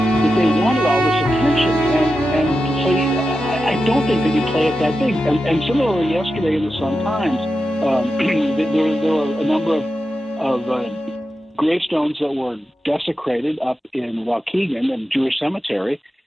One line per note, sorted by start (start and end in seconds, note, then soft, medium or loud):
0.00 0.12 A1 medium
0.00 0.31 A2 medium
0.00 0.73 A3 loud
0.00 0.43 C#4 medium
0.00 0.71 F#4 medium
0.00 1.23 F#4 medium
0.00 1.28 F#4 medium
0.14 1.23 A1 medium
0.43 0.88 C#4 medium
0.71 1.16 F#4 medium
0.71 1.29 F#4 loud
0.99 1.27 A2 soft
1.25 2.41 B1 medium
1.25 2.15 E4 medium
1.25 2.43 F#4 medium
1.25 2.42 G#4 medium
1.56 2.03 D4 medium
1.85 2.33 F#4 medium
2.16 2.46 F#2 medium
2.16 2.49 D4 medium
2.43 3.72 C#2 medium
2.43 3.69 F#4 medium
2.43 5.16 A4 medium
2.48 3.39 C#4 medium
2.77 3.27 C#4 soft
3.09 3.59 F#4 medium
3.40 3.92 C#3 soft
3.40 3.73 B3 medium
3.71 5.11 C#2 medium
3.71 4.43 A3 medium
3.71 5.10 F#4 medium
4.07 4.62 C#4 soft
4.41 4.79 B3 medium
4.41 5.00 F#4 soft
4.78 5.14 C#3 soft
4.78 5.17 A3 medium
5.14 6.70 C#2 medium
5.14 6.75 G#3 medium
5.14 6.41 F4 soft
5.14 5.93 F4 medium
5.55 6.19 D4 soft
5.95 6.59 F4 soft
6.35 6.74 G#2 soft
6.73 11.11 F#2 soft
6.73 11.11 A3 medium
6.73 11.09 C#4 medium
6.73 11.10 C#5 medium
6.82 11.18 F#3 soft
6.90 11.26 C#4 soft
6.97 11.32 F#4 soft
7.03 11.39 C#5 soft
7.11 11.46 F#5 soft